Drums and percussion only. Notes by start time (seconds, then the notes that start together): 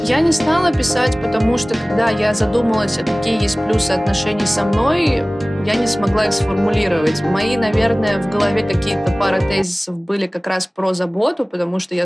0.07 closed hi-hat
0.40 snare, closed hi-hat, tambourine
0.73 kick, closed hi-hat
1.07 kick, closed hi-hat
1.40 kick, closed hi-hat
1.74 snare, closed hi-hat, tambourine
2.07 closed hi-hat
2.40 kick, closed hi-hat
2.74 closed hi-hat
3.07 snare, closed hi-hat, tambourine
3.40 kick, closed hi-hat
3.73 kick, closed hi-hat
4.07 kick, closed hi-hat
4.40 snare, closed hi-hat, tambourine
4.73 kick, closed hi-hat
5.07 kick, closed hi-hat
5.40 closed hi-hat
5.73 snare, closed hi-hat, tambourine
6.07 kick, closed hi-hat
6.40 kick, closed hi-hat
6.74 kick, closed hi-hat
7.07 snare, closed hi-hat, tambourine
7.40 closed hi-hat
7.74 kick, closed hi-hat
8.07 closed hi-hat
8.40 snare, closed hi-hat, tambourine
8.73 kick, closed hi-hat
8.90 closed hi-hat
9.07 kick, closed hi-hat
9.40 kick, closed hi-hat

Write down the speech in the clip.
Я не стала писать, потому что, когда я задумалась, а какие есть плюсы отношений со мной, я не смогла их сформулировать. Мои, наверное, в голове какие-то пара тезисов были как раз про заботу, потому что я